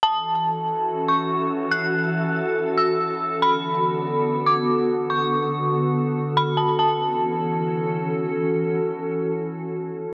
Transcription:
<<
  \new Staff \with { instrumentName = "Synth bell" } { \time 4/4 \key fis \minor \tempo 4 = 142 a''2~ a''8 cis'''8 r4 | fis'''2~ fis'''8 e'''4. | b''2~ b''8 d'''8 r4 | cis'''2 r4 b''8 a''8 |
a''2. r4 | r1 | }
  \new Staff \with { instrumentName = "Synth texture" } { \time 4/4 \key fis \minor << { <e'' a''>1~ | <e'' a''>1 | <d'' b''>1 | r1 |
r1 | r1 | } \\ { fis'1~ | fis'1~ | fis'1 | r1 |
r1 | r1 | } >> }
  \new Staff \with { instrumentName = "Ambient pad" } { \time 4/4 \key fis \minor << { <fis' a'>1~ | <fis' a'>1~ | <fis' a'>1~ | <fis' a'>1 |
<e cis' fis' a'>1~ | <e cis' fis' a'>1 | } \\ { <e cis'>1~ | <e cis'>1 | <d b>1~ | <d b>1 |
r1 | r1 | } >> }
>>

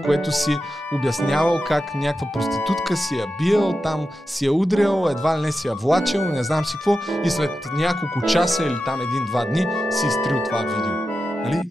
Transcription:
<<
  \new Staff \with { instrumentName = "Flute" } { \time 4/4 \key a \mixolydian \tempo 4 = 104 \tuplet 3/2 { r8. a''16 cis'''8 b''4 a''8 } d'''8. b''16 a''8. g''16 | b''4 a''2 r4 | \key a \major \tuplet 3/2 { r8. cis'''16 e'''8 d'''4 cis'''8 } fis'''4 d'''4 | \tuplet 3/2 { r8. b''16 d'''8 cis'''4 b''8 } e'''4 cis'''4 |
\tuplet 3/2 { r8. a''16 cis'''8 b''4 a''8 } d'''16 cis'''8. b''8 gis''8 | }
  \new Staff \with { instrumentName = "Oboe" } { \time 4/4 \key a \mixolydian fis''4 d''2 d''8 r8 | cis''2.~ cis''8 r8 | \key a \major r2 fis''4 e''8 d''8~ | d''4 fis''4 e''8 cis''4. |
a''2 fis''4 e''4 | }
  \new Staff \with { instrumentName = "Clarinet" } { \time 4/4 \key a \mixolydian d'8 r4. d'8 r4. | cis'8 r4. cis'8 r4. | \key a \major cis'8 r4. d'8 r4. | e'8 r4. e'8 r4. |
g'2 fis'8 e'8 d'4 | }
  \new Staff \with { instrumentName = "French horn" } { \time 4/4 \key a \mixolydian fis8 r4. g8 r4. | a8 r4. a8 r4. | \key a \major a8 r4. b8 r4. | gis8 r4. a8 r4. |
a2 a4 gis4 | }
  \new Staff \with { instrumentName = "Bassoon" } { \clef bass \time 4/4 \key a \mixolydian d4 r4 b,4 r4 | a,4 r4 e,4 r4 | \key a \major fis,4 r4 d,4 r4 | d,4 r4 cis,4 r4 |
cis,2 d,4 e,4 | }
>>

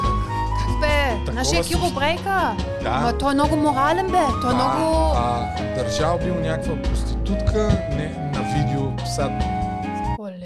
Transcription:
<<
  \new Staff \with { instrumentName = "Flute" } { \time 4/4 \key des \mixolydian \tempo 4 = 141 des'''8 bes''8 ces'''4. r4. | \key b \lydian r2 cis''8 eis'8 gis'8 cis''8 | dis''8 fis''8 a''8 cis'''8 dis'''8 b''8 a''8 g''8 | gis''8 fis''8 dis''8 d''8 cis''2 |
r4 dis''8 e''4. fis''8 g''8 | fis''8 r8 eis''8 fis''4. gis''8 ais''8 | }
  \new Staff \with { instrumentName = "Nylon-string guitar" } { \time 4/4 \key des \mixolydian << { <ees' ges' ces''>4 r8 <ces' f'>4 <ces' f' bes'>4. | \key b \lydian <cis' eis' ais'>4. <cis' eis' ais'>4 <cis' eis' ais'>4. | <a cis' dis'>4. <a cis' dis'>4. <a cis' dis'>8 r8 | <gis b dis'>8 r8 <gis b dis'>4 r8 <gis b dis'>4 <g b cis'>8~ |
<g b cis'>4 <g b cis'>4 r8 <g b cis'>4 <gis cis' dis'>8~ | <gis cis' dis'>4 r8 <gis cis' dis'>4. <gis cis' dis'>4 | } \\ { aes2 des2 | fis2 cis2 | b,2 fis2 | e2 b,2 |
a,2 e2 | b,2 fis2 | } >> }
  \new Staff \with { instrumentName = "Upright bass" } { \clef bass \time 4/4 \key des \mixolydian aes,,8 aes,,4. des,4. f,8 | \key b \lydian fis,2 cis,8 cis,4 fis,8 | b,,2 fis,8 fis,4 cis,8 | e,2 b,,8 b,,4 ais,,8 |
a,,2 e,8 e,4 fis,8 | b,,2 fis,8 fis,4 b,,8 | }
  \new DrumStaff \with { instrumentName = "Drums" } \drummode { \time 4/4 <hh bd ss>8 hh8 hh8 <hh bd>8 <hh bd ss>8 hh8 hh8 <hh bd ss>8 | <cymc bd>8 hh8 <hh ss>8 <hh bd>8 <hh bd ss>8 hh8 hh8 <hh bd>8 | <hh bd ss>8 hh8 hh8 <hh bd>8 <hh bd ss>8 hh8 hh8 <hh bd ss>8 | <hh bd>8 hh8 <hh ss>8 <hh bd>8 <hh bd ss>8 hh8 hh8 <hh bd>8 |
<hh bd ss>8 hh8 hh8 <hh bd>8 <hh bd ss>8 hh8 hh8 <hh bd ss>8 | <hh bd>8 hh8 <hh ss>8 <hh bd>8 <hh bd ss>8 hh8 hh8 <hh bd>8 | }
>>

